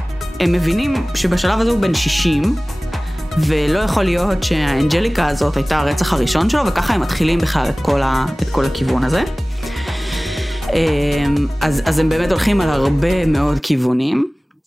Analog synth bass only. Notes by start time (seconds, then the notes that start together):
0.21 D#1
0.34 A#1
0.70 D#1
0.83 D#1
1.20 D#1
1.33 D#1
1.70 D#1
1.83 C#2
2.19 G#1
2.32 G#1
2.69 D#1
2.82 D#1
3.18 D#1
3.31 D#1
3.68 F1
3.81 F1
4.17 D#1
4.31 D#1
4.67 D#1
4.80 D#1
5.17 D#1
5.30 D#1
5.66 D#1
5.79 C#2
6.16 G#1
6.29 G#1
6.65 D#1
6.78 D#1
7.15 D#1
7.28 D#1
7.65 D#1
7.78 C#2
8.14 D#1
8.27 A#1
8.64 D#1
8.77 D#1
9.13 D#1
9.26 D#1
9.63 D#1
9.76 C#2
10.13 G#1
10.26 G#1
10.62 D#1
10.75 D#1
11.12 D#1
11.25 D#1
11.61 F1
11.74 F1
12.11 D#1
12.24 D#1
12.60 D#1
12.74 D#1
13.10 D#1
13.23 D#1